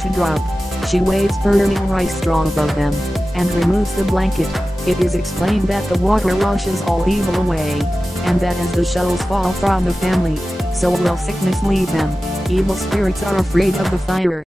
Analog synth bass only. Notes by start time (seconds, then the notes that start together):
Already playing: C2
0.13 C2
0.36 C2
0.48 C2
0.71 C2
0.83 C2
1.06 C2
1.29 C2
1.64 C2
1.76 C2
1.99 C2
2.22 C2
2.34 C2
2.57 C2
2.69 C2
2.92 C2
3.15 G1
3.50 G1
3.62 G1
3.85 G1
4.08 G1
4.20 G1
4.43 G1
4.55 G1
4.78 G1
5.01 G1
5.36 G1
5.48 G1
5.71 G1
5.95 G1
6.06 G1
6.29 G1
6.41 G1
6.64 G2
6.88 F1
7.22 F1
7.34 F1
7.57 F1
7.81 F1
7.92 F1
8.15 F1
8.27 F1
8.50 F1
8.74 F1
9.08 F1
9.20 F1
9.43 F1
9.67 F1
9.78 F1
10.01 F1
10.13 F2
10.36 F2
10.60 D2
10.94 D2
11.06 D2
11.29 D2
11.53 D2
11.64 D2
11.87 D2
11.99 D2
12.22 D2
12.46 D2
12.81 D2
12.92 D2
13.15 D2
13.39 D2
13.50 D2
13.73 D2
13.85 D2
14.08 D2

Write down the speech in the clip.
to drop. She waves burning rice straw above them, and removes the blanket. It is explained that the water washes all evil away, and that as the shells fall from the family, so will sickness leave them. Evil spirits are afraid of the fire,